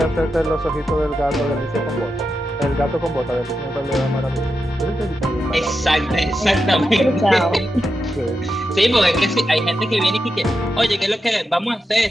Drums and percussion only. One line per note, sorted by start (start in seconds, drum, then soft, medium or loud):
0.01 kick loud
0.01 closed hi-hat medium
0.44 closed hi-hat medium
0.88 kick medium
0.88 closed hi-hat medium
1.31 snare loud
1.31 closed hi-hat medium
1.75 closed hi-hat medium
2.19 closed hi-hat medium
2.62 kick loud
2.62 closed hi-hat medium
3.06 closed hi-hat medium
3.50 closed hi-hat medium
3.92 snare loud
3.92 closed hi-hat medium
4.36 closed hi-hat medium
4.80 closed hi-hat medium
5.23 kick loud
5.23 closed hi-hat medium
5.67 closed hi-hat medium
6.10 kick medium
6.10 closed hi-hat medium
6.54 snare loud
6.54 closed hi-hat medium
6.98 closed hi-hat medium
7.40 closed hi-hat medium
7.84 kick medium
7.84 closed hi-hat medium
8.28 closed hi-hat medium
8.71 closed hi-hat medium
9.15 snare loud
9.15 closed hi-hat medium
9.58 closed hi-hat medium
10.02 closed hi-hat medium
10.45 kick loud
10.45 snare loud
10.45 open hi-hat medium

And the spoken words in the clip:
hacerte los ojitos del gato de Alicia con bota. El gato con bota de Alicia en el Valle de la Maravilla. Yo sí estoy diciendo disparate. Exacto, exactamente. sí. sí. porque es que hay gente que viene y que, oye, ¿qué es lo que vamos a hacer